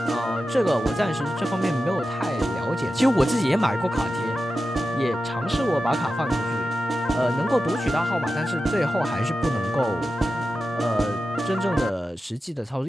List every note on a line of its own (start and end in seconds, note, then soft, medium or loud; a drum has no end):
0.00 11.91 A#2 medium
0.00 11.91 A#3 medium
0.08 0.14 D#5 loud
0.08 snare loud
0.14 0.23 D5 loud
0.23 0.36 D#5 loud
0.36 0.47 D#5 medium
0.36 0.40 F5 medium
0.47 0.87 D5 medium
0.47 snare soft
0.66 snare medium
0.86 1.21 G#4 loud
0.86 concert bass drum medium
0.86 snare loud
1.21 1.25 C5 medium
1.25 1.38 A#4 medium
1.25 snare soft
1.38 1.45 D#5 medium
1.44 1.99 D5 medium
1.44 snare medium
1.64 snare loud
1.99 2.42 D#5 medium
1.99 2.02 F5 medium
1.99 snare soft
2.22 snare medium
2.42 3.94 A#4 medium
2.42 concert bass drum medium
2.42 snare loud
2.81 snare soft
3.00 snare medium
3.20 concert bass drum medium
3.20 snare loud
3.59 snare soft
3.94 4.36 A#4 loud
3.94 3.97 C5 loud
3.94 concert bass drum medium
3.94 snare medium
4.17 snare soft
4.36 4.50 D5 loud
4.36 snare soft
4.50 4.55 F5 medium
4.55 4.75 D#5 medium
4.55 snare medium
4.75 5.14 D5 loud
4.75 concert bass drum soft
4.75 snare medium
5.14 5.33 A#4 medium
5.33 5.42 C5 medium
5.42 5.46 F5 medium
5.46 5.53 D#5 medium
5.53 5.87 D5 loud
5.53 concert bass drum medium
5.53 snare medium
5.87 5.91 F5 medium
5.91 6.07 A#4 medium
5.91 snare medium
6.07 6.27 C5 loud
6.07 6.11 D5 loud
6.27 7.05 A#4 loud
6.27 6.30 D5 loud
6.32 concert bass drum soft
6.32 snare loud
6.51 snare soft
6.70 snare soft
6.90 snare medium
7.05 7.48 A#4 loud
7.05 7.09 C5 loud
7.09 concert bass drum medium
7.09 snare loud
7.29 snare soft
7.48 7.67 D5 loud
7.48 snare soft
7.67 7.75 D#5 medium
7.67 snare medium
7.75 7.79 A5 medium
7.79 7.88 G5 medium
7.87 8.23 F5 loud
7.87 concert bass drum medium
7.87 snare medium
8.23 8.43 G5 loud
8.23 8.27 A5 loud
8.23 snare medium
8.43 8.59 F5 loud
8.43 8.47 A5 loud
8.59 8.65 G5 medium
8.65 9.00 F5 loud
8.65 concert bass drum medium
8.65 snare medium
9.00 9.04 G5 loud
9.04 9.44 D#5 loud
9.04 snare medium
9.43 9.79 D5 loud
9.43 concert bass drum medium
9.43 snare medium
9.63 snare soft
9.79 9.83 F5 medium
9.79 snare soft
9.83 10.18 A#4 medium
10.02 snare medium
10.18 10.56 A#4 loud
10.18 10.22 C5 loud
10.18 concert bass drum medium
10.18 snare loud
10.40 snare soft
10.56 10.61 D#5 medium
10.60 10.81 D5 medium
10.60 snare soft
10.79 11.35 D#5 medium
10.79 snare medium
10.99 concert bass drum medium
10.99 snare medium
11.35 11.55 D5 medium
11.35 11.39 F5 medium
11.35 snare medium
11.55 11.73 A#4 loud
11.55 11.58 F5 loud
11.73 11.77 D5 loud
11.77 11.91 C5 loud
11.77 concert bass drum medium
11.77 snare loud